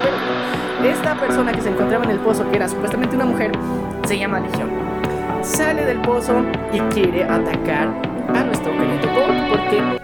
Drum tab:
CC |x---------------|----------------|----------------|----------------|
HH |xxxxxxxxxxxxxxx-|xxxxxxxxxxxxxxx-|xxxxxxxxxxxxxxx-|xxxxxxxxxxxxxxx-|
BD |o---o---o---o---|o---o--oo---o---|o---o---o---o---|o---o--oo---o---|

CC |----------------|
HH |xxxxxxxxxxxxxxx-|
BD |o---o---o---o---|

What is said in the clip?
Pero bueno, esta persona que se encontraba en el pozo, que era supuestamente una mujer, se llama Legión. Sale del pozo y quiere atacar a nuestro querido Boat porque